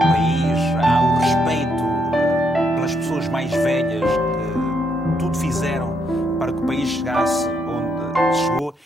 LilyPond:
\new Staff \with { instrumentName = "Grand piano" } { \time 9/8 \key a \minor \tempo 4. = 41 << { g''4 a''8 g''4 d''8 e''4 d''8 | c''2. <d'' g'' b'' d'''>4 <c'' fis'' a'' c'''>8 | } \\ { e,8 d'8 b,8 g8 e'8 d'8 e'8 d'8 e'8 | a,,8 c'8 e,8 g8 e'8 c'8 e'8 d'8 e'8 | } >> }